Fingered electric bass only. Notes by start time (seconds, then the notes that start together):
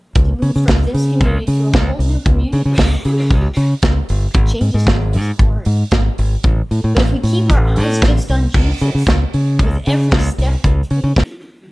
0.16 C#2
0.42 C#3
0.56 C#3
0.68 C#2
0.94 C#3
1.21 C#2
1.48 C#3
1.74 C#2
1.99 C2
2.26 C#2
2.53 C#3
2.66 C#3
2.78 C#2
3.05 C#3
3.31 C#2
3.57 C#3
3.83 C#2
4.10 G1
4.35 G#1
4.61 G#2
4.74 G#2
4.87 G#1
5.14 G#2
5.40 G#1
5.66 G#2
5.92 G#1
6.19 G#1
6.44 A1
6.71 A2
6.84 A2
6.97 A1
7.23 A2
7.50 A1
7.77 A2
8.02 A1
8.29 C2
8.54 C#2
8.81 C#3
8.95 C#3
9.07 C#2
9.34 C#3
9.60 C#2
9.87 C#3
10.12 C#2
10.38 C2
10.65 C#2
10.91 C#3
11.04 C#3
11.17 C#2